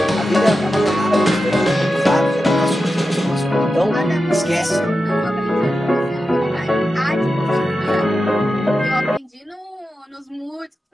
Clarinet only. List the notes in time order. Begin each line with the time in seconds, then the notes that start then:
0.74 G#4
0.87 F#4
1.27 C5
1.66 C#5
3.91 F#4
4.05 F4
4.43 B4
4.84 A4
5.23 G#4
5.62 F4
5.89 F4
7.07 F#4
7.20 E4
7.60 A4
7.99 G#4
8.26 G#4
8.39 G#4
8.79 C5
9.06 G#4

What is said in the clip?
A vida é uma jornada constante de aprendizados, de adaptações, transformações. Então, Até porque esquece. eu não aprendi advocacia na faculdade. A advocacia, é. eu aprendi no, nos MUTs